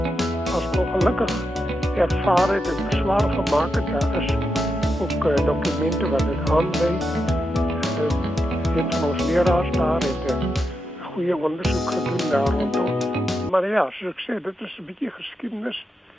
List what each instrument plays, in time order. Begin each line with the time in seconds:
Already playing: tine electric piano E3, synth keys E3 B3 E4 G#4 B4 E5 F#5
0.05 clean electric guitar C#4
0.18 tine electric piano E2, synth keys B3 E4 G#4 E5, snare, closed hi-hat
0.46 tine electric piano A#1, synth keys B3 E4 G#4 C#5, clean electric guitar B3, open hi-hat
0.73 tine electric piano B1, synth keys B2 D4 F#4 B4 F#5, clean electric guitar B3, kick, closed hi-hat
0.88 muted clean electric guitar stroke
1.00 tine electric piano B1, clean electric guitar C#4, synth keys D4 F#4 B4 C#5, kick, closed hi-hat
1.28 tine electric piano B1, clean electric guitar A3, synth keys D4 F#4 B4 F#5, snare, closed hi-hat
1.42 muted clean electric guitar stroke
1.55 tine electric piano C#2, synth keys D4 F#4 B4 F#5, closed hi-hat
1.69 clean electric guitar B3
1.82 clean electric guitar B3, synth keys D4 F#4 B4 D5, kick, closed hi-hat
1.97 tine electric piano B1, muted clean electric guitar stroke
2.10 tine electric piano B1, synth keys D4 F#4 B4 F#5, kick, closed hi-hat
2.24 tine electric piano B2, clean electric guitar C#4
2.37 tine electric piano B1, clean electric guitar B3, synth keys D4 F#4 B4 A5, snare, closed hi-hat
2.51 muted clean electric guitar stroke
2.65 tine electric piano G#1, synth keys D4 F#4 B4 D5, open hi-hat
2.78 clean electric guitar A3
2.92 tine electric piano A1, synth keys A2 C#4 G#4 A4 E5, ambient pad G#3 A3 C#4, clean electric guitar A3, kick, closed hi-hat
3.19 tine electric piano A1, synth keys C#4 G#4 A4 E5, muted clean electric guitar stroke, kick, closed hi-hat
3.33 clean electric guitar B3
3.46 tine electric piano C#2, synth keys C#4 G#4 A4 E5, snare, closed hi-hat
3.60 clean electric guitar A3
3.73 tine electric piano B1, synth keys C#4 G#4 A4 E5, muted clean electric guitar stroke, kick, closed hi-hat
3.87 clean electric guitar A3
4.01 synth keys C#4 G#4 A4 E5, kick, closed hi-hat
4.15 tine electric piano A1, clean electric guitar B3
4.28 tine electric piano A2, synth keys C#4 G#4 A4 E5, muted clean electric guitar stroke, kick, closed hi-hat
4.42 clean electric guitar C#4
4.55 tine electric piano A1, synth keys C#4 G#4 A4 E5, snare, closed hi-hat
4.82 tine electric piano D2, synth keys D3 D4 E4 A4 E5, ambient pad E3 D4, clean electric guitar A3, kick, open hi-hat
5.10 tine electric piano D2, clean electric guitar D4, closed hi-hat
5.24 muted clean electric guitar stroke
5.37 tine electric piano D2, clean electric guitar C#4, synth keys D4 E4 A4 B4, kick, closed hi-hat
5.64 tine electric piano E2, clean electric guitar B3, synth keys D4 E4 A4 E5, snare, closed hi-hat, tambourine
5.78 muted clean electric guitar stroke
5.91 tine electric piano D2, synth keys D4 E4 A4 B4, closed hi-hat
6.06 clean electric guitar A3
6.19 clean electric guitar A3, synth keys D4 E4 A4 E5, kick, closed hi-hat
6.33 tine electric piano D2, muted clean electric guitar stroke
6.46 tine electric piano D3, synth keys D4 E4 A4 C#5, kick, closed hi-hat
6.60 clean electric guitar C#4
6.73 tine electric piano D2, clean electric guitar B3, synth keys D4 E4 A4 E5, snare, closed hi-hat, tambourine
6.88 muted clean electric guitar stroke
7.00 tine electric piano D#2, synth keys D4 E4 A4 F#5, open hi-hat
7.15 clean electric guitar A3
7.28 tine electric piano E2, synth keys E3 B3 E4 G#4 E5, clean electric guitar E3, ambient pad G#3 B3 E4, kick, closed hi-hat
7.55 tine electric piano E2, synth keys B3 E4 G#4 D5, muted clean electric guitar stroke, kick, closed hi-hat
7.70 clean electric guitar B3
7.82 tine electric piano G#2, synth keys B3 E4 G#4 C#5, snare, closed hi-hat, tambourine
7.97 clean electric guitar G#3
8.09 tine electric piano F#2, synth keys B3 E4 G#4 B4, muted clean electric guitar stroke, kick, closed hi-hat
8.24 clean electric guitar G#3
8.37 synth keys B3 E4 G#4 E5, kick, closed hi-hat
8.51 tine electric piano E2, clean electric guitar B3
8.64 tine electric piano E3, synth keys B3 E4 G#4 E5, muted clean electric guitar stroke, kick, closed hi-hat
8.79 clean electric guitar C#4
8.91 tine electric piano E2, synth keys B3 E4 G#4 E5, snare, closed hi-hat, tambourine
9.19 tine electric piano C2, synth keys B3 E4 G#4 C#5, clean electric guitar B3, open hi-hat
9.46 tine electric piano C#2, synth keys C#3 B3 F#4 G#4 C#5, ambient pad C#3 C#4 F#4 G#4 B4, clean electric guitar C#4, kick, closed hi-hat
9.60 muted clean electric guitar stroke
9.73 tine electric piano C#2, synth keys B3 F#4 G#4 C#5, clean electric guitar B3, kick, closed hi-hat
10.01 tine electric piano B1, clean electric guitar G#3, synth keys B3 F#4 G#4 C#5, snare, closed hi-hat, tambourine
10.15 muted clean electric guitar stroke
10.28 tine electric piano C#2, synth keys B3 F#4 G#4 E5, closed hi-hat
10.42 clean electric guitar F#3
10.56 kick, snare
11.64 tine electric piano G#2, synth keys G#2 B3 D#4 F#4 G#4 D#5, clean electric guitar G#3, kick, closed hi-hat, crash
11.92 synth keys B3 D#4 F#4 G#4 D#5, muted clean electric guitar stroke, closed hi-hat
12.06 tine electric piano B2, clean electric guitar B3
12.19 synth keys B3 D#4 F#4 G#4 D#5, snare, closed hi-hat, tambourine
12.33 tine electric piano G#2, clean electric guitar G#3
12.46 tine electric piano G#3, synth keys B3 D#4 F#4 G#4 B4, muted clean electric guitar stroke, kick, closed hi-hat
12.60 clean electric guitar G#3
12.73 synth keys B3 D#4 F#4 G#4 D#5, closed hi-hat
12.87 tine electric piano B2, clean electric guitar B3
13.01 synth keys B3 D#4 F#4 G#4 D#5, muted clean electric guitar stroke, closed hi-hat
13.15 tine electric piano G#2, clean electric guitar C#4
13.28 tine electric piano F#2, synth keys B3 D#4 F#4 G#4 D#5, snare, closed hi-hat, tambourine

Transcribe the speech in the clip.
as ongelukkig ervaar het en beswaar gemaak het. Daar is ook uh, dokumente wat dit aanbei. Um, een van ons leraars daar het 'n goeie ondersoek gedoen daar rondom. Maar ja, soos ek sê, dit is 'n bietjie geskiedenis.